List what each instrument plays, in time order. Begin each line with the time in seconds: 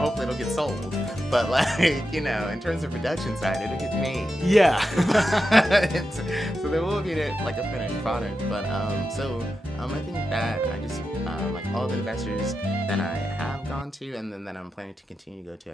0.03 steel-string acoustic guitar A#3 E4 G4 D5
0.14 fretless electric bass C2, steel-string acoustic guitar C3 G3 A#3 E4 G4 C5
0.31 steel-string acoustic guitar A4
0.40 steel-string acoustic guitar C3 G3 A#3 E4 G4 A#4
0.58 steel-string acoustic guitar A#4
0.65 fretless electric bass G1, steel-string acoustic guitar C3 G3 A#3 E4 G4 C5
0.77 steel-string acoustic guitar C#5
0.82 steel-string acoustic guitar D5
0.91 steel-string acoustic guitar C3 G3 A#3 E4 G4 E5
1.04 steel-string acoustic guitar A#3 E4 G4 C5
1.14 fretless electric bass G1, steel-string acoustic guitar D3 F3 B3 D4 G4 D5
1.32 steel-string acoustic guitar E5
1.39 fretless electric bass F1, steel-string acoustic guitar D3 F3 B3 D4 G4
1.57 steel-string acoustic guitar D5
1.65 fretless electric bass G1, steel-string acoustic guitar D3 F3 B3 D4 G4
1.78 violin F4
1.89 fretless electric bass A1, steel-string acoustic guitar D3 F3 B3 D4 G4
2.04 steel-string acoustic guitar B3 D4 G4, violin G4
2.14 fretless electric bass B1, steel-string acoustic guitar B2 F3 A3 D4 A4 B4, violin A4
2.34 violin G4
2.40 steel-string acoustic guitar B2 F3 A3 D4 A4 B4, violin F4
2.65 fretless electric bass E2, steel-string acoustic guitar E3 B3 D4 G#4 B4
2.91 steel-string acoustic guitar E3 B3 D4 G#4 B4
3.05 steel-string acoustic guitar B3 D4 G#4
3.15 fretless electric bass A1, steel-string acoustic guitar E3 G3 C4 E4 A4 C5
3.41 steel-string acoustic guitar E3 G3 C4 E4 A4 E5
3.54 steel-string acoustic guitar G5
3.65 fretless electric bass E1, steel-string acoustic guitar E3 G3 C4 E4 A4
3.79 steel-string acoustic guitar E5
3.91 steel-string acoustic guitar E3 G3 C4 E4 A4
4.04 steel-string acoustic guitar C4 E4 A4 D5
4.14 fretless electric bass D2, steel-string acoustic guitar D3 A3 C4 F#4 A4 C5
4.29 steel-string acoustic guitar A4
4.40 steel-string acoustic guitar D3 A3 C4 F#4 A4
4.53 steel-string acoustic guitar B4
4.64 fretless electric bass A1, steel-string acoustic guitar D3 A3 C4 F#4 A4 C5
4.77 steel-string acoustic guitar D5
4.90 steel-string acoustic guitar D3 A3 C4 F#4 A4
5.03 steel-string acoustic guitar C4 F#4 G4 A4
5.14 fretless electric bass G1, steel-string acoustic guitar D3 F3 B3 D4 G4
5.27 steel-string acoustic guitar G4
5.40 steel-string acoustic guitar D3 F3 B3 D4 G4
5.53 steel-string acoustic guitar A4
5.64 fretless electric bass D2, steel-string acoustic guitar D3 F3 B3 D4 G4
5.89 steel-string acoustic guitar D3 F3 B3 D4 G4 B4
6.03 steel-string acoustic guitar B3 D4 G4
6.13 fretless electric bass A1, steel-string acoustic guitar E3 G3 C4 E4 A4
6.28 steel-string acoustic guitar G4
6.41 steel-string acoustic guitar E3 G3 C4 E4 A4
6.55 steel-string acoustic guitar F#4
6.63 fretless electric bass D2, steel-string acoustic guitar D3 A3 C4 F#4 A4
6.90 steel-string acoustic guitar D3 A3 C4 F#4 A4
7.03 steel-string acoustic guitar C4 F#4 A4
7.13 fretless electric bass G1, steel-string acoustic guitar D3 F3 B3 D4 G4
7.28 violin A5
7.38 steel-string acoustic guitar D3 F3 B3 D4 G4, violin G5
7.52 violin E5
7.62 fretless electric bass A1, steel-string acoustic guitar D3 F3 B3 D4 G4, violin F5
7.76 violin E5
7.87 fretless electric bass B1, steel-string acoustic guitar D3 F3 B3 D4 G4, violin D5
8.02 steel-string acoustic guitar B3 D4 G4, violin C5
8.12 fretless electric bass C2, steel-string acoustic guitar C3 G3 A#3 E4 G4, violin A#4
8.28 violin B4
8.38 steel-string acoustic guitar C3 G3 A#3 E4 G4, violin C5
8.51 violin D5
8.62 fretless electric bass G1, steel-string acoustic guitar C3 G3 A#3 E4 G4, violin E5
8.89 steel-string acoustic guitar C3 G3 A#3 E4 G4
9.03 steel-string acoustic guitar A#3 E4 G4
9.13 fretless electric bass G1, steel-string acoustic guitar D3 F3 B3 D4 G4
9.40 steel-string acoustic guitar D3 F3 B3 D4 G4
9.64 fretless electric bass D2, steel-string acoustic guitar D3 F3 B3 D4 G4
9.89 steel-string acoustic guitar D3 F3 B3 D4 G4
10.03 steel-string acoustic guitar B3 D4 G4
10.14 fretless electric bass G1, steel-string acoustic guitar D3 F3 B3 D4 G4, violin F5
10.28 violin E5
10.40 steel-string acoustic guitar D3 F3 B3 D4 G4, violin D5
10.55 violin C5
10.63 fretless electric bass D2, steel-string acoustic guitar D3 F3 B3 D4 G4, violin B4
10.80 violin D4
10.89 steel-string acoustic guitar D3 F3 B3 D4 G4, violin F4
11.03 steel-string acoustic guitar B3 D4 G4, violin A4
11.13 fretless electric bass C2, steel-string acoustic guitar C3 G3 A#3 E4 G4, violin A#4
11.29 violin G4
11.38 steel-string acoustic guitar C3 G3 A#3 E4 G4, violin A4
11.55 violin G#4
11.63 fretless electric bass G2, steel-string acoustic guitar C3 G3 A#3 E4 G4, violin G4
11.77 violin A4
11.88 steel-string acoustic guitar C3 G3 A#3 E4 G4, violin A#4
12.00 steel-string acoustic guitar A#3 E4 G4, violin B4
12.13 fretless electric bass C2, steel-string acoustic guitar C3 G3 A#3 E4 G4, violin A#4
12.27 violin B4
12.38 steel-string acoustic guitar C3 G3 A#3 E4 G4, violin C5
12.53 violin D5
12.62 fretless electric bass G2, steel-string acoustic guitar C3 G3 A#3 E4 G4, violin E5
12.74 violin F5
12.82 violin E5
12.88 steel-string acoustic guitar C3 G3 A#3 E4 G4, violin D5
13.02 steel-string acoustic guitar A#3 E4 G4, violin E5
13.13 fretless electric bass G1, steel-string acoustic guitar D3 F3 B3 D4 G4, violin F5
13.39 steel-string acoustic guitar D3 F3 B3 D4 G4
13.63 fretless electric bass D2, steel-string acoustic guitar D3 F3 B3 D4 G4
13.79 violin F5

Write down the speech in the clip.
Hopefully it'll get sold. But like you know, in terms of production side, it'll get made. yeah so there will be a- like a finished product but um so um i think that i just um like all the investors that i have gone to and then that i'm planning to continue to go to